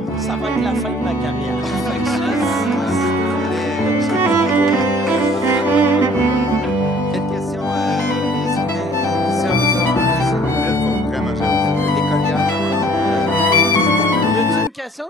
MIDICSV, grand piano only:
0, 0, Header, 1, 2, 480
1, 0, Start_track
1, 0, Key_signature, 2, "major"
1, 0, Tempo, 465116
1, 83, Time_signature, 2, 2, 24, 8
1, 3924, Key_signature, 1, "major"
1, 5840, Tempo, 488599
1, 8240, Tempo, 464037
1, 10160, Tempo, 480384
1, 12080, Tempo, 466926
1, 14000, Tempo, 494234
1, 14896, End_track
2, 0, Start_track
2, 0, Title_t, "Grand piano"
2, 0, Program_c, 0, 0
2, 0, Control_c, 0, 64, 127
2, 0, Note_on_c, 0, 45, 29
2, 0, Note_on_c, 0, 52, 25
2, 0, Note_on_c, 0, 57, 26
2, 0, Note_on_c, 0, 61, 27
2, 80, Note_on_c, 0, 38, 40
2, 103, Control_c, 0, 64, 0
2, 107, Note_off_c, 0, 61, 0
2, 109, Note_off_c, 0, 57, 0
2, 112, Note_off_c, 0, 52, 0
2, 114, Note_off_c, 0, 45, 0
2, 244, Note_on_c, 0, 57, 31
2, 272, Control_c, 0, 64, 127
2, 408, Note_on_c, 0, 62, 28
2, 413, Note_on_c, 0, 66, 32
2, 507, Note_off_c, 0, 57, 0
2, 555, Note_off_c, 0, 62, 0
2, 556, Note_off_c, 0, 38, 0
2, 558, Note_off_c, 0, 66, 0
2, 575, Note_on_c, 0, 38, 40
2, 593, Control_c, 0, 64, 0
2, 733, Note_on_c, 0, 57, 32
2, 751, Control_c, 0, 64, 127
2, 896, Note_on_c, 0, 62, 32
2, 897, Note_on_c, 0, 66, 34
2, 989, Note_off_c, 0, 57, 0
2, 1036, Note_off_c, 0, 38, 0
2, 1038, Note_off_c, 0, 62, 0
2, 1039, Note_off_c, 0, 66, 0
2, 1052, Note_on_c, 0, 38, 42
2, 1073, Control_c, 0, 64, 0
2, 1210, Note_on_c, 0, 47, 32
2, 1224, Control_c, 0, 64, 127
2, 1376, Note_on_c, 0, 55, 30
2, 1466, Note_off_c, 0, 47, 0
2, 1523, Note_on_c, 0, 59, 33
2, 1630, Note_off_c, 0, 55, 0
2, 1682, Note_on_c, 0, 64, 35
2, 1785, Note_off_c, 0, 59, 0
2, 1845, Note_on_c, 0, 59, 33
2, 1945, Note_off_c, 0, 64, 0
2, 1985, Note_off_c, 0, 38, 0
2, 2005, Note_on_c, 0, 44, 44
2, 2010, Note_off_c, 0, 59, 0
2, 2035, Control_c, 0, 64, 0
2, 2170, Note_on_c, 0, 59, 35
2, 2193, Control_c, 0, 64, 127
2, 2329, Note_on_c, 0, 62, 32
2, 2337, Note_on_c, 0, 64, 34
2, 2432, Note_off_c, 0, 59, 0
2, 2478, Note_off_c, 0, 62, 0
2, 2480, Note_off_c, 0, 44, 0
2, 2483, Note_off_c, 0, 64, 0
2, 2491, Note_on_c, 0, 43, 43
2, 2518, Control_c, 0, 64, 0
2, 2656, Note_on_c, 0, 57, 35
2, 2690, Control_c, 0, 64, 127
2, 2811, Note_on_c, 0, 61, 34
2, 2818, Note_on_c, 0, 64, 36
2, 2911, Note_off_c, 0, 57, 0
2, 2957, Note_off_c, 0, 61, 0
2, 2958, Note_off_c, 0, 43, 0
2, 2960, Note_off_c, 0, 64, 0
2, 2971, Note_on_c, 0, 42, 47
2, 2998, Control_c, 0, 64, 0
2, 3128, Note_on_c, 0, 54, 37
2, 3183, Control_c, 0, 64, 127
2, 3285, Note_on_c, 0, 57, 38
2, 3383, Note_off_c, 0, 54, 0
2, 3439, Note_on_c, 0, 62, 39
2, 3541, Note_off_c, 0, 57, 0
2, 3603, Note_on_c, 0, 66, 40
2, 3697, Note_off_c, 0, 62, 0
2, 3758, Note_on_c, 0, 62, 41
2, 3858, Note_off_c, 0, 66, 0
2, 3892, Note_off_c, 0, 42, 0
2, 3911, Note_on_c, 0, 45, 51
2, 3920, Note_off_c, 0, 62, 0
2, 3945, Control_c, 0, 64, 0
2, 4073, Note_on_c, 0, 60, 43
2, 4099, Control_c, 0, 64, 127
2, 4236, Note_on_c, 0, 62, 39
2, 4241, Note_on_c, 0, 66, 43
2, 4333, Note_off_c, 0, 60, 0
2, 4380, Note_off_c, 0, 45, 0
2, 4382, Note_off_c, 0, 62, 0
2, 4384, Note_off_c, 0, 66, 0
2, 4397, Note_on_c, 0, 43, 53
2, 4422, Control_c, 0, 64, 0
2, 4552, Note_on_c, 0, 59, 44
2, 4573, Control_c, 0, 64, 127
2, 4719, Note_on_c, 0, 62, 39
2, 4724, Note_on_c, 0, 67, 45
2, 4811, Note_off_c, 0, 59, 0
2, 4859, Note_off_c, 0, 43, 0
2, 4863, Note_off_c, 0, 62, 0
2, 4865, Note_off_c, 0, 67, 0
2, 4874, Note_on_c, 0, 43, 59
2, 4900, Control_c, 0, 64, 0
2, 5034, Note_on_c, 0, 55, 48
2, 5085, Control_c, 0, 64, 127
2, 5198, Note_on_c, 0, 60, 44
2, 5292, Note_off_c, 0, 55, 0
2, 5361, Note_on_c, 0, 64, 49
2, 5454, Note_off_c, 0, 60, 0
2, 5513, Note_on_c, 0, 67, 49
2, 5616, Note_off_c, 0, 64, 0
2, 5683, Note_on_c, 0, 64, 46
2, 5773, Note_off_c, 0, 67, 0
2, 5810, Note_off_c, 0, 43, 0
2, 5843, Note_off_c, 0, 64, 0
2, 5844, Note_on_c, 0, 43, 59
2, 5860, Control_c, 0, 64, 0
2, 6004, Note_on_c, 0, 59, 45
2, 6031, Control_c, 0, 64, 127
2, 6158, Note_on_c, 0, 62, 43
2, 6164, Note_on_c, 0, 67, 45
2, 6252, Note_off_c, 0, 59, 0
2, 6298, Note_off_c, 0, 62, 0
2, 6299, Note_off_c, 0, 43, 0
2, 6301, Note_off_c, 0, 67, 0
2, 6319, Note_on_c, 0, 38, 54
2, 6330, Control_c, 0, 64, 0
2, 6479, Note_on_c, 0, 60, 41
2, 6482, Control_c, 0, 64, 127
2, 6643, Note_on_c, 0, 62, 38
2, 6644, Note_on_c, 0, 66, 42
2, 6731, Note_off_c, 0, 60, 0
2, 6781, Note_off_c, 0, 38, 0
2, 6783, Note_off_c, 0, 62, 0
2, 6783, Note_off_c, 0, 66, 0
2, 6800, Note_on_c, 0, 43, 51
2, 6812, Control_c, 0, 64, 0
2, 6963, Note_on_c, 0, 50, 42
2, 6978, Control_c, 0, 64, 127
2, 7122, Note_on_c, 0, 59, 38
2, 7221, Note_off_c, 0, 50, 0
2, 7285, Note_on_c, 0, 62, 38
2, 7383, Note_off_c, 0, 59, 0
2, 7458, Note_on_c, 0, 67, 40
2, 7547, Note_off_c, 0, 62, 0
2, 7621, Note_on_c, 0, 62, 39
2, 7713, Note_off_c, 0, 67, 0
2, 7745, Note_off_c, 0, 43, 0
2, 7775, Note_off_c, 0, 62, 0
2, 7779, Note_on_c, 0, 43, 51
2, 7789, Control_c, 0, 64, 0
2, 7895, Note_on_c, 0, 62, 41
2, 7985, Control_c, 0, 64, 127
2, 8011, Note_on_c, 0, 50, 36
2, 8080, Note_off_c, 0, 62, 0
2, 8123, Note_on_c, 0, 59, 36
2, 8196, Note_off_c, 0, 50, 0
2, 8232, Note_off_c, 0, 43, 0
2, 8247, Note_on_c, 0, 43, 45
2, 8314, Note_off_c, 0, 59, 0
2, 8367, Note_on_c, 0, 62, 41
2, 8483, Note_on_c, 0, 50, 40
2, 8558, Note_off_c, 0, 62, 0
2, 8602, Note_on_c, 0, 59, 43
2, 8676, Note_off_c, 0, 50, 0
2, 8710, Note_off_c, 0, 43, 0
2, 8723, Note_off_c, 0, 59, 0
2, 8725, Note_on_c, 0, 43, 52
2, 8742, Control_c, 0, 64, 0
2, 8841, Note_on_c, 0, 64, 44
2, 8893, Control_c, 0, 64, 127
2, 8957, Note_on_c, 0, 55, 42
2, 9034, Note_off_c, 0, 64, 0
2, 9084, Note_on_c, 0, 60, 43
2, 9152, Note_off_c, 0, 55, 0
2, 9183, Note_off_c, 0, 43, 0
2, 9199, Note_on_c, 0, 43, 48
2, 9274, Note_off_c, 0, 60, 0
2, 9321, Note_on_c, 0, 64, 47
2, 9444, Note_on_c, 0, 55, 47
2, 9511, Note_off_c, 0, 64, 0
2, 9560, Note_on_c, 0, 60, 50
2, 9632, Note_off_c, 0, 55, 0
2, 9662, Note_off_c, 0, 43, 0
2, 9676, Note_on_c, 0, 35, 64
2, 9679, Note_off_c, 0, 60, 0
2, 9699, Control_c, 0, 64, 0
2, 9797, Note_on_c, 0, 62, 53
2, 9843, Control_c, 0, 64, 127
2, 9925, Note_on_c, 0, 47, 48
2, 9990, Note_off_c, 0, 62, 0
2, 10044, Note_on_c, 0, 59, 51
2, 10116, Note_off_c, 0, 47, 0
2, 10146, Note_off_c, 0, 35, 0
2, 10160, Note_on_c, 0, 36, 63
2, 10163, Note_off_c, 0, 59, 0
2, 10181, Control_c, 0, 64, 0
2, 10278, Note_on_c, 0, 64, 52
2, 10324, Control_c, 0, 64, 127
2, 10403, Note_on_c, 0, 48, 47
2, 10471, Note_off_c, 0, 64, 0
2, 10515, Note_on_c, 0, 57, 44
2, 10595, Note_off_c, 0, 48, 0
2, 10626, Note_off_c, 0, 36, 0
2, 10636, Note_on_c, 0, 38, 55
2, 10639, Note_off_c, 0, 57, 0
2, 10662, Control_c, 0, 64, 0
2, 10764, Note_on_c, 0, 62, 44
2, 10850, Control_c, 0, 64, 127
2, 10882, Note_on_c, 0, 45, 40
2, 10958, Note_off_c, 0, 62, 0
2, 11002, Note_on_c, 0, 57, 37
2, 11076, Note_off_c, 0, 45, 0
2, 11100, Note_off_c, 0, 38, 0
2, 11115, Note_on_c, 0, 38, 43
2, 11196, Note_off_c, 0, 57, 0
2, 11238, Note_on_c, 0, 62, 41
2, 11364, Note_on_c, 0, 45, 39
2, 11435, Note_off_c, 0, 62, 0
2, 11487, Note_on_c, 0, 57, 42
2, 11558, Note_off_c, 0, 45, 0
2, 11586, Note_off_c, 0, 38, 0
2, 11600, Note_on_c, 0, 43, 56
2, 11607, Note_off_c, 0, 57, 0
2, 11624, Control_c, 0, 64, 0
2, 11720, Note_on_c, 0, 62, 43
2, 11808, Control_c, 0, 64, 127
2, 11846, Note_on_c, 0, 50, 43
2, 11912, Note_off_c, 0, 62, 0
2, 11962, Note_on_c, 0, 59, 39
2, 12034, Note_off_c, 0, 50, 0
2, 12065, Note_off_c, 0, 43, 0
2, 12080, Note_on_c, 0, 43, 45
2, 12152, Note_off_c, 0, 59, 0
2, 12204, Note_on_c, 0, 62, 42
2, 12321, Note_on_c, 0, 50, 42
2, 12395, Note_off_c, 0, 62, 0
2, 12445, Note_on_c, 0, 59, 43
2, 12514, Note_off_c, 0, 50, 0
2, 12545, Note_off_c, 0, 43, 0
2, 12560, Note_on_c, 0, 43, 58
2, 12564, Note_off_c, 0, 59, 0
2, 12583, Control_c, 0, 64, 0
2, 12685, Note_on_c, 0, 64, 47
2, 12739, Control_c, 0, 64, 127
2, 12809, Note_on_c, 0, 55, 45
2, 12875, Note_off_c, 0, 64, 0
2, 12925, Note_on_c, 0, 60, 45
2, 12996, Note_off_c, 0, 55, 0
2, 13030, Note_off_c, 0, 43, 0
2, 13045, Note_on_c, 0, 43, 51
2, 13113, Note_off_c, 0, 60, 0
2, 13164, Note_on_c, 0, 64, 49
2, 13283, Note_on_c, 0, 55, 49
2, 13351, Note_off_c, 0, 64, 0
2, 13394, Note_on_c, 0, 60, 51
2, 13471, Note_off_c, 0, 55, 0
2, 13502, Note_off_c, 0, 43, 0
2, 13515, Note_off_c, 0, 60, 0
2, 13518, Note_on_c, 0, 43, 64
2, 13533, Control_c, 0, 64, 0
2, 13635, Note_on_c, 0, 64, 54
2, 13679, Control_c, 0, 64, 127
2, 13753, Note_on_c, 0, 55, 49
2, 13829, Note_off_c, 0, 64, 0
2, 13872, Note_on_c, 0, 59, 48
2, 13949, Note_off_c, 0, 55, 0
2, 13986, Note_off_c, 0, 43, 0
2, 13997, Note_off_c, 0, 59, 0
2, 13997, Note_on_c, 0, 44, 64
2, 14020, Control_c, 0, 64, 0
2, 14114, Note_on_c, 0, 62, 54
2, 14192, Control_c, 0, 64, 127
2, 14236, Note_on_c, 0, 56, 47
2, 14305, Note_off_c, 0, 62, 0
2, 14354, Note_on_c, 0, 59, 48
2, 14427, Note_off_c, 0, 56, 0
2, 14459, Note_off_c, 0, 44, 0
2, 14465, Note_on_c, 0, 45, 56
2, 14475, Note_off_c, 0, 59, 0
2, 14497, Control_c, 0, 64, 0
2, 14591, Note_on_c, 0, 61, 46
2, 14675, Control_c, 0, 64, 127
2, 14714, Note_on_c, 0, 52, 41
2, 14788, Note_off_c, 0, 61, 0
2, 14839, Note_on_c, 0, 57, 40
2, 14896, Note_off_c, 0, 45, 0
2, 14896, Note_off_c, 0, 52, 0
2, 14896, Note_off_c, 0, 57, 0
2, 14896, End_track
0, 0, End_of_file